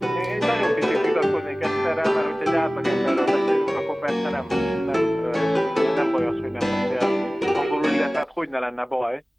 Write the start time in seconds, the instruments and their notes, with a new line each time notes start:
0.00 upright bass B1, hollow-body jazz guitar F#4 B4
0.41 steel-string acoustic guitar A3 B3 D4 F#4, hollow-body jazz guitar B4 D5
0.63 hollow-body jazz guitar A4 C#5
0.82 steel-string acoustic guitar A3 B3 D4 F#4, hollow-body jazz guitar F#4 B4
0.88 hollow-body jazz guitar A4
0.95 hollow-body jazz guitar G4 B4
1.04 hollow-body jazz guitar F#4 A4
1.22 upright bass G1, hollow-body jazz guitar D4 G4
1.63 steel-string acoustic guitar A3 B3 D4 G4
2.04 steel-string acoustic guitar A3 B3 D4 G4, hollow-body jazz guitar G4 B4
2.46 upright bass E1, hollow-body jazz guitar E4 G4
2.84 steel-string acoustic guitar G3 B3 E4 F#4, hollow-body jazz guitar B3 F#4
3.08 hollow-body jazz guitar C#4 E4
3.17 hollow-body jazz guitar D4 F#4
3.27 steel-string acoustic guitar G3 B3 E4 F#4, hollow-body jazz guitar E4 G4
3.48 hollow-body jazz guitar G4 B4
3.67 upright bass F#1, hollow-body jazz guitar A#4 C#5
4.08 steel-string acoustic guitar F#3 A#3 C#4 F#4
4.31 upright bass E2
4.50 upright bass C#2, steel-string acoustic guitar F#3 A#3 C#4 F#4, hollow-body jazz guitar C#4 F#4
4.73 upright bass A#1
4.93 upright bass A1, hollow-body jazz guitar E4 A4
5.34 steel-string acoustic guitar E3 A3 C#4 E4, hollow-body jazz guitar A4 C#5
5.55 hollow-body jazz guitar G4 B4
5.76 steel-string acoustic guitar E3 A3 C#4 E4, hollow-body jazz guitar E4 A4
5.97 hollow-body jazz guitar E4 G4
6.18 upright bass G1
6.61 steel-string acoustic guitar G3 B3 D4 E4
7.00 steel-string acoustic guitar G3 B3 D4 E4, hollow-body jazz guitar E4 G4
7.41 upright bass F#1, hollow-body jazz guitar F#4 A#4
7.48 hollow-body jazz guitar G4
7.55 hollow-body jazz guitar F#4 A#4
7.83 steel-string acoustic guitar F#3 A#3 C#4 F#4, hollow-body jazz guitar A#4 C#5
8.15 hollow-body jazz guitar C#5 E5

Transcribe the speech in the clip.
Én nagyon picit vitatkoznék Eszterrel, mert hogyha egy átlagemberről beszélünk, akkor persze nem, nem, hogy mondjam, nem baj az, hogy nem beszél angolul, illetve hát hogy ne lenne baj,